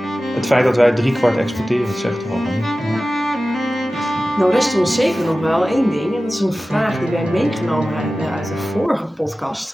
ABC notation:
X:1
M:6/8
L:1/8
Q:3/8=108
K:Gm
V:1 name="Oud"
z6 | z6 | z6 | z6 |
z6 | z6 | D C B, G, A, B, | A, G, F, G,3 |]
V:2 name="Viola da gamba"
D C B, G, A, B, | C B, A, G,3 | B, C D =E D2 | B, C2 D3 |
D C B, G, A, A, | G,4 z2 | D, C, B,, G,, A,, B,, | A,, G,, F,, G,,3 |]
V:3 name="Viola da gamba" clef=bass
G,,6- | G,,6 | G,,6- | G,,6- |
G,,6- | G,,6 | G,,6- | G,,6 |]